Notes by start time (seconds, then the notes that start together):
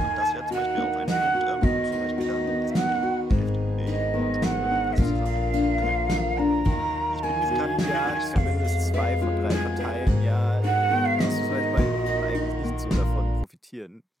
Already playing: D#2 D#3 A#3 G#5
0.51 F#4 F#5, ride
0.77 A#3 D#4
1.08 F#5, snare, ride
1.34 F#4
1.61 D#2 D#3 B3 D#4 F#4 D#5, kick, ride
1.92 ride
2.18 F#4 D#5, ride
2.47 B3 D#4
2.75 F#5, snare, ride
3.03 F#4
3.30 G#1 G#2 D#3 G#4, kick, ride
3.87 D#4 D#5, ride
4.14 D#3 B3
4.42 F#5, snare, ride
4.72 D#4
4.93 D#5
4.97 A#1 A#2 D3 F3 A#3 F5, kick, ride
5.01 D4 F4
5.25 ride
5.53 D4, ride
5.82 F3 A#3
6.09 snare, ride
6.38 D4 A#5
6.65 D#2 D#3 F#3, kick, ride
7.23 A#4 G#5, ride
7.50 D#4 F#4
7.78 C#3 G#5, snare, ride
8.07 D#3
8.34 F2 B2 F5, kick, ride
8.38 G#3
8.64 ride
8.93 B4 F5, ride
9.21 G#3 F4
9.50 G#5, snare, ride
9.79 B4 G#5
10.07 G#2 G#4 A#4, kick, ride
10.63 D#4 F#5, ride
10.91 D#3 B3
11.05 F5
11.19 D#5, snare, ride
11.50 D#4
11.76 A#1 A#2 D#3 A#3 D#4 F#4, kick, ride
12.06 ride
12.34 D#4, ride
12.63 D#3 A#3
12.91 A#1 A#2 D3 F4, snare, ride